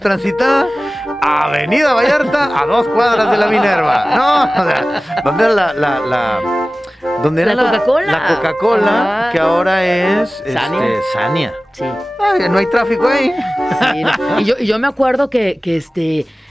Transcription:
0.09 0.17 C5 medium
0.15 0.79 A#4 medium
0.46 0.57 D4 medium
0.46 0.57 G4 medium
0.46 0.57 A#4 medium
0.76 0.87 D4 medium
0.76 0.87 G4 medium
0.76 0.87 A4 medium
0.76 1.07 G5 medium
1.06 1.11 D4 medium
1.06 1.11 G4 medium
1.06 1.11 A#4 medium
1.06 1.35 G5 medium
1.21 1.36 D4 medium
1.21 1.37 G4 medium
1.21 1.37 C5 medium
1.37 1.65 F5 medium
1.65 1.76 C4 medium
1.65 1.76 F4 medium
1.65 1.77 A4 medium
1.65 1.74 D#5 medium
1.83 2.38 C5 medium
1.95 2.06 C4 medium
1.95 2.06 F4 medium
1.95 2.06 C5 medium
2.25 2.31 C4 medium
2.25 2.31 F4 medium
2.25 2.31 A4 medium
2.41 2.56 C4 medium
2.41 2.56 F4 medium
2.41 2.56 A4 medium
2.58 3.18 A#4 medium
2.85 2.96 D4 medium
2.85 2.96 G4 medium
2.85 2.96 A#4 medium
3.15 3.26 D4 medium
3.15 3.26 G4 medium
3.15 3.26 A#4 medium
3.15 3.46 G5 medium
3.46 3.51 D4 medium
3.46 3.51 G4 medium
3.46 3.51 A#4 medium
3.46 3.78 G5 medium
3.60 3.75 D4 medium
3.60 3.75 G4 medium
3.60 3.75 A#4 medium
3.76 4.05 F#5 loud
4.04 4.15 D4 medium
4.04 4.15 F#4 medium
4.04 4.15 A4 medium
4.04 4.19 A5 medium
4.20 4.61 F#5 medium
4.34 4.45 D4 medium
4.34 4.45 F#4 medium
4.34 4.45 A4 medium
4.64 4.69 D4 medium
4.64 4.70 F#4 medium
4.64 4.70 A4 medium
4.64 4.81 C5 medium
4.79 4.94 D4 medium
4.79 4.94 F#4 medium
4.79 4.94 C5 medium
4.79 4.92 D5 medium
4.93 4.99 D5 medium
5.08 5.23 F5 medium
5.22 5.45 D4 medium
5.22 5.45 G4 medium
5.22 5.45 A#4 medium
5.22 5.40 G5 medium
5.38 5.52 D#5 medium
5.52 5.99 D5 medium
5.83 6.04 D4 medium
5.83 6.04 G4 medium
5.83 6.05 A4 medium
5.98 6.87 C5 medium
6.43 6.64 C4 medium
6.43 6.64 F4 medium
6.43 6.64 A4 medium
7.02 7.24 C4 medium
7.02 7.24 F4 medium
7.02 7.24 A4 medium
7.02 7.17 C5 medium
7.16 7.31 D5 medium
7.32 7.44 D5 medium
7.45 7.51 F5 medium
7.61 7.83 D4 medium
7.61 7.83 G4 medium
7.61 7.83 A#4 medium
7.61 7.77 G5 medium
7.76 7.89 D#5 medium
7.90 8.33 D5 medium
8.21 8.43 D4 medium
8.21 8.43 G4 medium
8.21 8.43 A#4 medium
8.36 8.95 C5 medium
8.80 9.02 D4 medium
8.80 9.02 F#4 medium
8.80 9.02 A4 medium
9.41 9.62 D4 medium
9.41 9.62 F#4 medium
9.41 9.62 A4 medium
9.41 9.47 C5 medium
9.57 9.71 D5 medium
9.71 9.87 D5 medium
9.86 9.98 F5 medium
9.99 10.22 D4 medium
9.99 10.22 G4 medium
9.99 10.22 A#4 medium
9.99 10.14 G5 medium
10.15 10.21 D#5 medium
10.30 10.72 D5 medium
10.59 10.81 D4 medium
10.59 10.81 G4 medium
10.59 10.81 A#4 medium
10.72 11.59 C5 medium
11.19 11.40 C4 medium
11.19 11.40 F4 medium
11.19 11.40 A4 medium
11.78 12.00 C4 medium
11.78 12.00 F4 medium
11.78 12.01 A4 medium
11.78 11.91 C5 medium
11.91 12.20 D5 medium
12.20 12.52 D5 medium
12.39 12.60 D4 medium
12.39 12.60 G4 medium
12.39 12.60 A#4 medium
12.51 13.10 A#4 medium
12.98 13.19 D4 medium
12.98 13.20 G4 medium
12.98 13.20 A#4 medium
13.11 13.17 G5 medium
13.25 14.09 F#5 medium
13.57 13.79 D4 medium
13.57 13.79 F#4 medium
13.57 13.79 A4 medium
14.18 14.39 D4 medium
14.18 14.39 F#4 medium
14.18 14.39 C5 medium
14.33 14.39 D5 medium
14.48 14.51 D5 medium

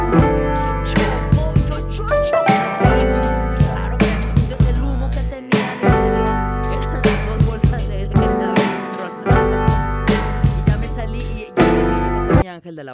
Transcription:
0.00 0.19 F3 medium
0.00 0.19 B3 medium
0.00 0.20 E4 medium
0.00 0.21 A4 medium
0.12 2.78 E3 medium
0.12 2.79 C4 medium
0.19 1.53 G1 loud
0.19 2.81 D4 medium
0.19 2.82 A4 medium
0.19 kick loud
0.19 closed hi-hat medium
0.56 closed hi-hat soft
0.56 shaker soft
0.95 finger snap medium
0.95 snare medium
0.95 closed hi-hat medium
1.33 kick medium
1.33 shaker soft
1.56 2.23 F#1 loud
1.56 kick medium
1.71 closed hi-hat medium
2.08 2.32 D5 medium
2.08 shaker medium
2.33 2.46 E5 medium
2.46 2.82 G5 medium
2.46 finger snap loud
2.46 snare loud
2.46 closed hi-hat medium
2.80 5.81 G3 medium
2.80 5.84 B3 medium
2.85 4.38 A1 medium
2.85 5.85 C4 medium
2.85 3.20 F#5 medium
2.85 kick loud
2.85 shaker soft
2.90 5.87 A4 medium
3.23 closed hi-hat medium
3.59 kick medium
3.59 shaker soft
3.99 finger snap medium
3.99 snare loud
3.99 closed hi-hat medium
4.36 kick medium
4.36 shaker soft
4.60 5.27 A1 medium
4.60 kick medium
4.75 closed hi-hat medium
5.12 closed hi-hat medium
5.12 shaker medium
5.52 finger snap loud
5.52 snare loud
5.52 closed hi-hat medium
5.83 8.09 G3 medium
5.83 8.11 B3 medium
5.89 7.42 G1 loud
5.89 8.13 F#4 medium
5.89 8.14 A4 medium
5.89 kick loud
5.89 shaker soft
6.26 closed hi-hat medium
6.63 shaker soft
7.03 finger snap medium
7.03 snare loud
7.03 closed hi-hat medium
7.40 kick medium
7.40 shaker medium
7.64 8.30 G1 medium
7.64 kick medium
7.78 closed hi-hat medium
8.14 9.24 G3 medium
8.14 8.24 A3 soft
8.14 9.31 F#4 soft
8.14 kick medium
8.14 closed hi-hat medium
8.14 shaker medium
8.19 9.28 B3 soft
8.19 9.31 A4 medium
8.56 finger snap medium
8.56 snare loud
8.56 closed hi-hat medium
8.93 shaker soft
9.26 11.52 G3 medium
9.26 11.54 B3 medium
9.30 10.64 G1 loud
9.30 11.55 F#4 medium
9.30 kick loud
9.30 closed hi-hat medium
9.36 11.57 A4 medium
9.67 kick medium
9.67 shaker soft
10.07 finger snap medium
10.07 snare loud
10.07 closed hi-hat medium
10.44 kick medium
10.44 shaker soft
10.67 11.34 F#1 medium
10.67 kick medium
10.82 closed hi-hat medium
11.20 closed hi-hat medium
11.20 shaker medium
11.57 12.25 G1 loud
11.57 12.33 F3 medium
11.57 12.34 B3 medium
11.57 12.35 E4 medium
11.57 finger snap medium
11.57 snare loud
11.57 closed hi-hat medium
11.62 12.36 A4 medium
11.97 shaker soft
12.30 12.42 E3 medium
12.30 12.42 C4 medium
12.34 12.42 G1 loud
12.34 12.42 D4 medium
12.34 kick medium
12.34 closed hi-hat medium

